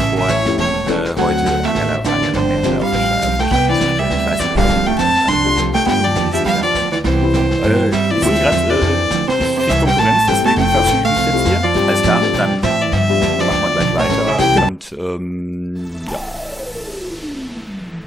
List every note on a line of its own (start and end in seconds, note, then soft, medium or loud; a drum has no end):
0.00 0.46 A1 loud
0.00 0.16 C#3 medium
0.00 0.19 E3 medium
0.00 0.19 G3 medium
0.00 0.19 C#4 medium
0.00 0.19 E4 medium
0.00 0.19 A4 medium
0.00 0.15 E5 medium
0.18 0.30 C#3 medium
0.18 0.32 E5 medium
0.29 0.59 A2 medium
0.29 0.40 E3 medium
0.29 0.40 G3 medium
0.29 0.40 C#4 medium
0.29 0.40 E4 medium
0.29 0.40 A4 medium
0.29 0.59 C#5 medium
0.29 kick soft
0.29 snare medium
0.29 hi-hat pedal medium
0.46 0.57 A3 medium
0.46 0.57 C#4 medium
0.46 0.57 E4 medium
0.46 0.58 G4 medium
0.46 snare soft
0.58 1.05 E1 medium
0.58 0.86 A2 medium
0.58 0.77 E3 medium
0.58 0.78 G3 medium
0.58 0.78 C#4 medium
0.58 0.78 E4 medium
0.58 0.78 A4 medium
0.58 0.86 C#5 medium
0.58 brush sweep soft
0.58 kick soft
0.58 snare soft
0.87 0.98 E3 medium
0.87 0.98 G3 medium
0.87 1.03 A3 medium
0.87 1.03 C#4 medium
0.87 0.99 C#4 medium
0.87 1.03 E4 medium
0.87 0.99 E4 medium
0.87 0.99 A4 medium
0.87 1.04 A4 medium
0.87 kick soft
0.87 snare medium
0.87 hi-hat pedal medium
1.05 snare soft
1.16 1.64 D2 medium
1.16 1.36 D3 soft
1.16 1.65 F#3 medium
1.16 1.98 A3 medium
1.16 1.36 A3 medium
1.16 1.98 C4 medium
1.16 1.37 C4 medium
1.16 1.98 D4 medium
1.16 1.37 F#4 medium
1.16 1.98 F#4 medium
1.16 1.37 A4 medium
1.16 1.67 F#5 medium
1.16 brush sweep soft
1.16 kick soft
1.16 snare soft
1.46 1.57 D3 medium
1.46 1.57 A3 medium
1.46 1.57 C4 medium
1.46 1.57 F#4 medium
1.46 1.57 A4 medium
1.46 kick soft
1.46 snare medium
1.46 hi-hat pedal medium
1.63 1.94 A3 medium
1.63 1.94 E5 medium
1.63 snare soft
1.75 2.22 A1 medium
1.75 1.95 D3 medium
1.75 1.95 A3 medium
1.75 1.95 C4 medium
1.75 1.95 F#4 medium
1.75 1.95 A4 medium
1.75 brush sweep soft
1.75 kick soft
1.75 snare soft
2.04 2.15 D3 medium
2.04 2.33 D3 medium
2.04 2.16 A3 medium
2.04 2.16 C4 medium
2.04 2.16 F#4 medium
2.04 2.16 A4 medium
2.04 2.33 D5 medium
2.04 kick soft
2.04 snare medium
2.04 hi-hat pedal medium
2.22 snare soft
2.34 2.81 G1 medium
2.34 2.53 C3 medium
2.34 2.79 D3 medium
2.34 2.53 F3 medium
2.34 2.54 C4 medium
2.34 2.54 D4 medium
2.34 2.54 G4 medium
2.34 2.78 C5 medium
2.34 brush sweep medium
2.34 kick soft
2.34 snare soft
2.63 2.74 C3 medium
2.63 2.75 F3 medium
2.63 3.07 G3 medium
2.63 3.07 C4 medium
2.63 2.75 C4 medium
2.63 2.75 D4 medium
2.63 3.07 D4 medium
2.63 3.08 F4 medium
2.63 2.75 G4 medium
2.63 kick soft
2.63 snare medium
2.63 hi-hat pedal medium
2.82 3.36 G3 medium
2.82 3.42 F5 medium
2.92 3.18 A1 medium
2.92 3.12 C3 medium
2.92 3.13 F3 medium
2.92 3.13 C4 medium
2.92 3.13 D4 medium
2.92 3.13 G4 medium
2.92 brush sweep soft
2.92 kick soft
2.92 snare soft
3.22 3.47 B1 medium
3.22 3.33 C3 medium
3.22 3.33 F3 medium
3.22 3.33 C4 medium
3.22 3.33 D4 medium
3.22 3.33 G4 medium
3.22 hi-hat pedal medium
3.39 3.52 A3 medium
3.39 3.51 G5 medium
3.39 snare medium
3.51 3.75 C2 medium
3.51 3.71 C3 medium
3.51 3.71 G3 medium
3.51 3.68 B3 medium
3.51 3.71 B3 medium
3.51 3.71 E4 medium
3.51 3.72 G4 medium
3.51 3.68 G5 loud
3.51 brush sweep medium
3.51 kick medium
3.51 snare soft
3.51 crash medium
3.68 3.99 E3 medium
3.68 3.80 B3 medium
3.68 3.80 C4 medium
3.68 3.80 D4 medium
3.68 3.80 E4 medium
3.68 4.00 D5 medium
3.81 4.06 C2 medium
3.81 3.92 C3 medium
3.81 3.92 G3 medium
3.81 3.92 B3 medium
3.81 3.92 E4 medium
3.81 3.92 G4 medium
3.81 kick soft
3.81 snare medium
3.81 hi-hat pedal medium
3.99 4.40 G3 medium
3.99 4.41 E5 medium
4.10 4.35 D2 medium
4.10 4.30 C3 medium
4.10 4.30 G3 medium
4.10 4.30 B3 medium
4.10 4.30 E4 medium
4.10 4.31 G4 medium
4.10 brush sweep soft
4.10 kick soft
4.10 snare soft
4.39 4.65 E2 medium
4.39 4.51 C3 medium
4.39 4.57 E3 medium
4.39 4.51 G3 medium
4.39 4.51 B3 medium
4.39 4.51 E4 medium
4.39 4.51 G4 medium
4.39 4.56 D5 medium
4.39 kick soft
4.39 snare medium
4.39 hi-hat pedal medium
4.56 4.96 G3 medium
4.56 4.87 G3 medium
4.56 4.96 A3 medium
4.56 4.96 D4 medium
4.56 4.97 F4 medium
4.56 4.88 F5 medium
4.56 snare soft
4.69 5.16 F2 medium
4.69 4.89 F3 medium
4.69 4.89 C4 medium
4.69 4.89 D4 medium
4.69 4.89 A4 medium
4.69 brush sweep medium
4.69 kick soft
4.69 snare soft
4.87 4.99 A3 medium
4.87 4.97 G5 medium
4.98 5.09 F3 medium
4.98 5.10 C4 medium
4.98 5.29 C4 medium
4.98 5.10 D4 medium
4.98 5.10 A4 medium
4.98 5.30 A5 loud
4.98 kick soft
4.98 snare medium
4.98 hi-hat pedal medium
5.16 snare soft
5.28 5.75 C2 medium
5.28 5.47 F3 medium
5.28 5.48 C4 medium
5.28 5.48 D4 medium
5.28 5.58 D4 medium
5.28 5.48 A4 medium
5.28 5.57 C6 loud
5.28 brush sweep soft
5.28 kick soft
5.28 snare soft
5.44 5.84 G3 medium
5.44 5.84 A3 medium
5.44 5.84 D4 medium
5.44 5.85 F4 medium
5.57 5.68 F3 medium
5.57 5.68 C4 medium
5.57 5.68 D4 medium
5.57 5.68 A4 medium
5.57 kick soft
5.57 snare medium
5.57 hi-hat pedal medium
5.74 5.86 A3 medium
5.74 5.86 G5 medium
5.74 snare soft
5.86 6.10 G2 medium
5.86 6.06 D3 soft
5.86 6.06 F3 soft
5.86 6.02 G3 medium
5.86 6.02 B3 medium
5.86 6.05 B3 medium
5.86 6.06 B3 medium
5.86 6.03 D4 medium
5.86 6.06 D4 medium
5.86 6.03 F4 medium
5.86 6.07 G4 medium
5.86 6.06 G5 medium
5.86 brush sweep medium
5.86 kick soft
5.86 snare soft
6.04 6.32 F3 medium
6.04 6.33 D5 medium
6.15 6.41 F2 medium
6.15 6.27 D3 medium
6.15 6.27 F3 medium
6.15 6.27 B3 medium
6.15 6.27 D4 medium
6.15 6.27 G4 medium
6.15 kick soft
6.15 snare medium
6.15 hi-hat pedal medium
6.33 6.45 F3 medium
6.33 6.72 G3 medium
6.33 6.73 B3 medium
6.33 6.73 D4 medium
6.33 6.73 G4 medium
6.33 6.45 E5 medium
6.45 6.70 E2 medium
6.45 6.65 D3 medium
6.45 6.65 F3 medium
6.45 6.62 G3 medium
6.45 6.65 B3 medium
6.45 6.65 D4 medium
6.45 6.65 G4 medium
6.45 6.62 F5 loud
6.45 brush sweep soft
6.45 kick soft
6.45 snare soft
6.63 6.91 F3 medium
6.63 6.90 D5 medium
6.75 7.00 D2 medium
6.75 6.86 D3 medium
6.75 6.86 F3 medium
6.75 6.86 B3 medium
6.75 6.86 D4 medium
6.75 6.86 G4 medium
6.75 kick soft
6.75 snare medium
6.75 hi-hat pedal medium
6.92 6.97 E3 medium
6.92 6.98 D5 medium
6.92 snare soft
7.04 7.51 C2 medium
7.04 7.24 C3 medium
7.04 7.89 E3 medium
7.04 7.24 G3 medium
7.04 7.24 B3 medium
7.04 7.24 E4 medium
7.04 7.24 G4 medium
7.04 7.89 C5 medium
7.04 brush sweep medium
7.04 kick soft
7.04 snare soft
7.21 7.32 G3 medium
7.21 7.33 B3 medium
7.21 7.33 C4 medium
7.21 7.33 E4 medium
7.34 7.45 C3 medium
7.34 7.45 G3 medium
7.34 7.45 B3 medium
7.34 7.45 E4 medium
7.34 7.45 G4 medium
7.34 kick soft
7.34 snare medium
7.34 hi-hat pedal medium
7.51 snare soft
7.63 8.10 G2 medium
7.63 7.83 C3 medium
7.63 7.83 G3 medium
7.63 7.83 B3 medium
7.63 7.83 E4 medium
7.63 7.83 G4 medium
7.63 brush sweep soft
7.63 kick soft
7.63 snare soft
7.92 8.03 C3 medium
7.92 8.11 G3 medium
7.92 8.04 G3 medium
7.92 8.04 B3 medium
7.92 8.04 E4 medium
7.92 8.04 G4 medium
7.92 8.12 E5 medium
7.92 kick soft
7.92 snare medium
7.92 hi-hat pedal medium
8.10 8.23 E3 medium
8.10 8.49 F3 medium
8.10 8.49 C4 medium
8.10 8.49 D4 soft
8.10 8.50 E4 medium
8.10 8.24 D5 medium
8.22 8.51 D2 medium
8.22 8.42 D3 soft
8.22 8.70 F3 medium
8.22 8.42 F3 medium
8.22 8.42 C4 medium
8.22 8.42 D4 medium
8.22 8.42 A4 medium
8.22 8.71 E5 loud
8.22 brush sweep medium
8.22 kick soft
8.22 snare medium
8.52 8.80 E2 loud
8.52 8.62 D3 medium
8.52 8.63 F3 medium
8.52 8.63 C4 medium
8.52 8.63 D4 medium
8.52 8.63 A4 medium
8.52 kick soft
8.52 snare medium
8.52 hi-hat pedal medium
8.68 9.29 E3 medium
8.68 9.08 C4 medium
8.68 9.08 D4 medium
8.68 9.08 E4 medium
8.68 9.09 A4 medium
8.68 9.28 D5 medium
8.81 9.10 F2 medium
8.81 9.01 D3 medium
8.81 9.01 F3 medium
8.81 9.01 C4 medium
8.81 9.01 D4 medium
8.81 9.01 A4 medium
8.81 brush sweep medium
8.81 kick soft
8.81 snare soft
9.11 9.27 D2 medium
9.11 9.21 D3 medium
9.11 9.22 F3 medium
9.11 9.22 C4 medium
9.11 9.22 D4 medium
9.11 9.22 A4 medium
9.11 kick soft
9.11 snare medium
9.11 hi-hat pedal medium
9.28 9.55 C3 medium
9.28 9.56 C5 medium
9.28 muted upright bass stroke soft
9.28 snare soft
9.40 9.68 E2 medium
9.40 9.59 E3 medium
9.40 9.59 G3 medium
9.40 9.60 C4 medium
9.40 9.60 E4 medium
9.40 9.60 A4 medium
9.40 brush sweep medium
9.40 kick soft
9.40 snare soft
9.58 9.70 C3 medium
9.58 9.71 C5 loud
9.69 9.98 C2 medium
9.69 9.80 E3 medium
9.69 9.87 E3 medium
9.69 9.80 G3 medium
9.69 9.80 C4 medium
9.69 9.80 E4 medium
9.69 9.81 A4 medium
9.69 9.86 E5 loud
9.69 kick soft
9.69 snare medium
9.69 hi-hat pedal medium
9.86 9.99 G3 medium
9.86 10.00 G5 loud
9.86 snare soft
9.98 10.27 A1 medium
9.98 10.18 E3 medium
9.98 10.18 G3 medium
9.98 10.29 A3 medium
9.98 10.18 C4 medium
9.98 10.19 E4 medium
9.98 10.19 A4 medium
9.98 10.29 A5 loud
9.98 brush sweep medium
9.98 kick soft
9.98 snare soft
10.27 10.56 G1 medium
10.27 10.39 E3 medium
10.27 10.39 G3 medium
10.27 10.45 G3 loud
10.27 10.57 A3 medium
10.27 10.57 C4 medium
10.27 10.39 C4 medium
10.27 10.57 E4 medium
10.27 10.39 E4 medium
10.27 10.57 G4 medium
10.27 10.58 A4 medium
10.27 10.39 A4 medium
10.27 10.45 G5 loud
10.27 kick soft
10.27 snare medium
10.27 hi-hat pedal medium
10.45 10.57 A3 medium
10.45 10.56 A5 loud
10.57 10.86 F1 loud
10.57 10.77 F3 medium
10.57 11.01 A3 medium
10.57 10.77 C4 medium
10.57 10.77 E4 medium
10.57 10.77 A4 medium
10.57 11.01 G5 loud
10.57 brush sweep medium
10.57 kick soft
10.57 snare soft
10.74 10.85 A3 medium
10.74 10.85 C4 medium
10.74 10.85 E4 medium
10.74 10.86 F4 medium
10.74 10.86 A4 medium
10.86 11.15 A1 loud
10.86 10.97 F3 medium
10.86 10.98 C4 medium
10.86 10.98 E4 medium
10.86 10.98 A4 medium
10.86 kick soft
10.86 snare medium
10.86 hi-hat pedal medium
11.04 11.59 A3 medium
11.04 11.65 F5 loud
11.15 11.44 C2 medium
11.15 11.35 F3 medium
11.15 11.35 C4 medium
11.15 11.36 E4 medium
11.15 11.36 A4 medium
11.15 brush sweep medium
11.15 kick soft
11.15 snare soft
11.32 11.44 A3 medium
11.32 11.44 C4 medium
11.32 11.44 E4 medium
11.32 11.44 F4 medium
11.32 11.45 G4 medium
11.45 11.74 F2 medium
11.45 11.56 F3 medium
11.45 11.56 C4 medium
11.45 11.56 E4 medium
11.45 11.56 A4 medium
11.45 kick soft
11.45 snare medium
11.45 hi-hat pedal medium
11.64 12.52 F3 medium
11.64 12.52 D5 loud
11.74 12.03 G2 medium
11.74 11.94 C3 medium
11.74 11.94 F3 medium
11.74 12.18 G3 medium
11.74 12.18 C4 medium
11.74 11.94 C4 soft
11.74 11.94 D4 medium
11.74 12.18 D4 medium
11.74 12.18 F4 medium
11.74 11.94 G4 medium
11.74 12.19 G4 medium
11.74 brush sweep medium
11.74 kick soft
11.74 snare medium
12.03 12.33 A2 medium
12.03 12.15 C3 medium
12.03 12.15 F3 medium
12.03 12.15 C4 medium
12.03 12.15 D4 medium
12.03 12.15 G4 medium
12.03 kick soft
12.03 snare medium
12.03 hi-hat pedal medium
12.20 12.32 G3 medium
12.20 12.32 C4 medium
12.20 12.32 D4 medium
12.20 12.32 F4 medium
12.20 12.33 A4 medium
12.20 snare soft
12.33 12.50 B2 medium
12.33 12.53 C3 medium
12.33 12.53 F3 medium
12.33 12.53 C4 medium
12.33 12.53 D4 medium
12.33 12.53 G4 medium
12.33 brush sweep medium
12.33 kick soft
12.33 snare soft
12.51 muted upright bass stroke soft
12.62 12.91 A2 medium
12.62 12.73 C3 medium
12.62 12.74 F3 medium
12.62 12.81 F3 medium
12.62 12.74 C4 medium
12.62 12.74 D4 medium
12.62 12.74 G4 medium
12.62 12.83 E5 medium
12.62 kick soft
12.62 snare medium
12.62 hi-hat pedal medium
12.81 12.93 E3 medium
12.81 12.94 D5 medium
12.92 13.21 G2 loud
12.92 13.12 D3 medium
12.92 13.12 F3 medium
12.92 13.39 F3 medium
12.92 13.12 B3 medium
12.92 13.12 D4 medium
12.92 13.12 G4 medium
12.92 13.42 E5 loud
12.92 brush sweep medium
12.92 kick soft
12.92 snare medium
13.09 13.48 G3 medium
13.09 13.48 B3 medium
13.09 13.49 D4 medium
13.09 13.49 F4 medium
13.09 13.49 G4 medium
13.21 13.50 F2 medium
13.21 13.33 D3 medium
13.21 13.33 F3 medium
13.21 13.33 B3 medium
13.21 13.33 D4 medium
13.21 13.33 G4 medium
13.21 kick soft
13.21 snare medium
13.21 hi-hat pedal medium
13.39 13.99 F3 medium
13.39 13.98 D5 loud
13.39 snare soft
13.50 13.80 D2 medium
13.50 13.70 D3 medium
13.50 13.70 F3 medium
13.50 13.71 B3 medium
13.50 13.71 D4 medium
13.50 13.71 G4 medium
13.50 brush sweep medium
13.50 kick soft
13.50 snare soft
13.80 14.09 B1 loud
13.80 13.91 D3 medium
13.80 13.91 F3 medium
13.80 13.91 B3 medium
13.80 13.91 D4 medium
13.80 13.92 G4 medium
13.80 kick soft
13.80 snare medium
13.80 hi-hat pedal medium
13.98 14.28 A2 medium
13.98 14.29 C#5 medium
13.98 snare soft
14.08 14.38 A1 medium
14.08 14.29 E3 medium
14.08 14.25 G3 medium
14.08 14.29 G3 medium
14.08 14.25 A3 medium
14.08 14.25 C#4 medium
14.08 14.29 C#4 medium
14.08 14.26 E4 medium
14.08 14.30 E4 medium
14.08 14.26 G4 medium
14.08 14.30 A4 medium
14.08 brush sweep medium
14.08 kick soft
14.08 snare medium
14.28 14.40 C#3 medium
14.28 14.39 E5 medium
14.38 14.68 C2 medium
14.38 14.50 E3 medium
14.38 14.58 E3 medium
14.38 14.55 G3 medium
14.38 14.50 G3 medium
14.38 14.55 A3 medium
14.38 14.55 C#4 medium
14.38 14.50 C#4 medium
14.38 14.50 E4 medium
14.38 14.55 E4 medium
14.38 14.55 G4 medium
14.38 14.50 A4 medium
14.38 14.59 G5 loud
14.38 kick soft
14.38 snare medium
14.38 hi-hat pedal medium
14.57 14.68 G3 medium
14.57 14.69 A5 medium